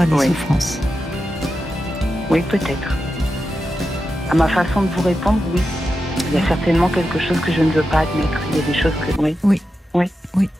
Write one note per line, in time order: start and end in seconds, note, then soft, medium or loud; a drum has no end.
0.00 0.12 A#1 medium
0.00 0.81 A#2 medium
0.00 0.22 F3 medium
0.00 0.82 F3 medium
0.00 0.82 A#3 loud
0.00 0.55 A#4 medium
0.07 0.22 A#3 medium
0.07 0.23 D4 medium
0.07 0.23 F4 medium
0.22 0.42 A#1 loud
0.22 0.68 A#2 medium
0.22 0.50 F3 loud
0.22 0.38 A#3 loud
0.22 0.37 D4 medium
0.22 0.36 F4 medium
0.22 snare loud
0.22 open hi-hat medium
0.37 0.51 A#3 medium
0.37 0.52 D4 medium
0.37 0.53 F4 medium
0.51 0.72 B1 medium
0.51 0.80 F3 medium
0.51 0.81 A#3 medium
0.51 0.81 D4 medium
0.51 0.82 F4 medium
0.51 1.15 G5 loud
0.51 kick medium
0.51 open hi-hat soft
0.82 1.01 C2 loud
0.82 3.17 C3 medium
0.82 1.41 C3 loud
0.82 1.11 E3 loud
0.82 3.19 G3 medium
0.82 1.12 G3 loud
0.82 1.13 C4 loud
0.82 3.21 C4 loud
0.82 kick loud
0.82 open hi-hat medium
1.11 1.30 G2 medium
1.11 1.41 E3 medium
1.11 1.42 G3 medium
1.11 1.42 C4 medium
1.11 1.41 F5 medium
1.11 open hi-hat soft
1.40 1.59 C2 medium
1.40 2.59 C3 loud
1.40 1.71 E3 medium
1.40 1.58 G3 loud
1.40 1.57 C4 loud
1.40 1.56 E4 loud
1.40 2.04 E5 medium
1.40 snare loud
1.40 open hi-hat medium
1.56 1.71 G3 medium
1.56 1.71 C4 medium
1.56 1.72 E4 medium
1.71 1.90 C2 medium
1.71 muted clean electric guitar stroke soft
1.71 open hi-hat medium
1.85 2.15 G3 medium
1.85 2.15 C4 medium
1.85 2.13 E4 medium
2.01 2.20 A2 medium
2.01 2.30 G5 loud
2.01 kick loud
2.01 open hi-hat medium
2.15 2.29 G3 medium
2.15 2.31 C4 medium
2.15 2.31 E4 medium
2.29 2.49 C2 medium
2.29 2.58 E3 medium
2.29 2.46 G3 medium
2.29 2.45 C4 medium
2.29 2.44 E4 medium
2.29 2.93 G5 loud
2.29 open hi-hat soft
2.45 2.59 G3 medium
2.45 2.61 C4 medium
2.45 2.61 E4 medium
2.59 2.79 C2 medium
2.59 3.05 C3 medium
2.59 2.87 E3 loud
2.59 2.75 G3 medium
2.59 2.75 C4 loud
2.59 3.06 E4 medium
2.59 snare loud
2.59 open hi-hat medium
2.75 2.88 G3 medium
2.75 2.90 C4 medium
2.89 3.09 C2 medium
2.89 3.18 E3 medium
2.89 3.19 G3 medium
2.89 3.19 C4 medium
2.89 3.48 F5 medium
2.89 kick medium
2.89 open hi-hat medium
3.18 3.39 C2 loud
3.18 5.54 C3 medium
3.18 3.78 C3 loud
3.18 3.48 E3 loud
3.18 5.55 G3 loud
3.18 3.49 G3 loud
3.18 3.49 C4 loud
3.18 5.56 C4 loud
3.18 kick loud
3.18 open hi-hat medium
3.49 3.68 G2 medium
3.49 3.78 E3 medium
3.49 3.79 G3 medium
3.49 3.80 C4 medium
3.49 3.80 E4 medium
3.49 4.10 E5 medium
3.49 open hi-hat medium
3.78 3.97 C2 medium
3.78 4.24 C3 medium
3.78 4.07 E3 medium
3.78 3.96 G3 loud
3.78 3.94 C4 loud
3.78 3.93 E4 loud
3.78 snare loud
3.78 open hi-hat medium
3.94 4.07 G3 medium
3.94 4.08 C4 medium
3.94 4.08 E4 medium
4.08 4.27 C2 medium
4.08 4.94 G5 medium
4.08 muted clean electric guitar stroke soft
4.08 open hi-hat medium
4.25 4.54 G3 medium
4.25 4.53 C4 medium
4.25 4.52 E4 medium
4.38 4.57 A2 medium
4.38 kick loud
4.38 open hi-hat medium
4.53 4.67 G3 medium
4.53 4.68 C4 medium
4.53 4.69 E4 medium
4.67 4.86 C2 medium
4.67 4.96 E3 medium
4.67 4.84 G3 medium
4.67 4.83 C4 medium
4.67 4.82 E4 medium
4.67 kick medium
4.67 open hi-hat medium
4.83 4.97 G3 medium
4.83 4.97 C4 medium
4.83 4.98 E4 medium
4.97 5.16 C2 medium
4.97 5.42 C3 medium
4.97 5.25 E3 loud
4.97 5.13 G3 medium
4.97 5.11 C4 loud
4.97 5.10 E4 loud
4.97 snare loud
4.97 open hi-hat medium
5.11 5.26 G3 medium
5.11 5.27 C4 medium
5.11 5.27 E4 medium
5.27 5.46 C2 medium
5.27 5.55 E3 medium
5.27 5.55 G3 medium
5.27 5.56 C4 medium
5.27 5.56 E4 medium
5.27 kick medium
5.27 open hi-hat medium
5.56 5.86 F1 medium
5.56 6.15 F2 medium
5.56 5.84 C3 medium
5.56 5.86 F3 loud
5.56 5.86 A3 loud
5.56 6.41 C4 medium
5.56 5.87 C4 loud
5.56 6.48 C5 medium
5.56 kick loud
5.56 crash loud
5.85 6.15 F1 loud
5.85 6.15 C3 medium
5.85 6.03 F3 medium
5.85 6.01 A3 medium
5.85 5.99 C4 medium
5.85 kick medium
6.01 6.16 F3 medium
6.01 6.17 A3 medium
6.01 6.17 C4 medium
6.15 6.44 F1 medium
6.15 6.75 F2 loud
6.15 6.44 C3 loud
6.15 6.44 F3 loud
6.15 6.44 A3 loud
6.15 6.45 C4 loud
6.15 snare loud
6.15 open hi-hat medium
6.45 6.74 F1 medium
6.45 6.74 E4 medium
6.45 6.75 E5 medium
6.45 muted distorted electric guitar stroke soft
6.45 kick medium
6.59 6.91 F3 medium
6.59 6.89 A3 medium
6.59 6.88 C4 medium
6.75 7.03 F1 medium
6.75 7.03 F4 medium
6.75 7.05 F5 medium
6.75 kick medium
6.75 open hi-hat medium
6.89 7.04 F3 medium
6.89 7.05 A3 medium
6.89 7.06 C4 medium
7.04 7.33 F1 medium
7.04 7.33 C3 medium
7.04 7.34 F3 medium
7.04 7.34 A3 medium
7.04 7.35 C4 medium
7.04 7.90 F4 medium
7.04 7.97 F5 medium
7.19 7.35 F3 medium
7.19 7.35 A3 medium
7.19 7.36 C4 medium
7.33 7.62 F1 loud
7.33 7.78 F2 loud
7.33 7.62 C3 medium
7.33 7.51 F3 loud
7.33 7.49 A3 loud
7.33 7.48 C4 loud
7.33 snare loud
7.33 open hi-hat medium
7.49 7.63 F3 medium
7.49 7.64 A3 medium
7.49 7.64 C4 medium
7.63 7.92 F#1 medium
7.63 7.91 C3 medium
7.63 7.78 F3 medium
7.63 7.77 A3 medium
7.63 7.76 C4 medium
7.77 7.92 F3 medium
7.77 7.92 A3 medium
7.77 7.91 C4 medium
7.92 8.22 G1 loud
7.92 8.49 G2 medium
7.92 8.20 D3 medium
7.92 8.21 G3 loud
7.92 8.22 B3 medium
7.92 8.24 D4 medium
7.92 8.50 G4 medium
7.92 8.49 G5 loud
7.92 kick loud
7.92 open hi-hat medium
8.21 8.51 G1 medium
8.21 8.50 D3 medium
8.21 8.37 G3 medium
8.21 8.36 B3 medium
8.21 8.35 D4 medium
8.21 kick medium
8.35 8.51 G3 medium
8.35 8.51 B3 medium
8.35 8.53 D4 medium
8.35 snare soft
8.50 8.81 G1 medium
8.50 9.10 G2 loud
8.50 8.80 D3 loud
8.50 8.80 G3 loud
8.50 8.80 B3 loud
8.50 8.81 D4 loud
8.50 9.08 A4 medium
8.50 9.13 A5 loud
8.50 snare loud
8.50 open hi-hat medium
8.81 9.10 G1 medium
8.81 muted distorted electric guitar stroke soft
8.81 kick medium
8.94 9.16 G3 medium
8.94 9.16 B3 medium
8.94 9.16 D4 medium
9.11 9.16 G1 medium
9.11 9.16 G4 medium
9.11 9.16 G5 medium
9.11 kick medium
9.11 open hi-hat medium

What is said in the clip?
à des Oui. souffrances? Oui, peut-être. À ma façon de vous répondre, oui. Il y a Ouais. certainement quelque chose que je ne veux pas admettre. Il y a des choses que, oui.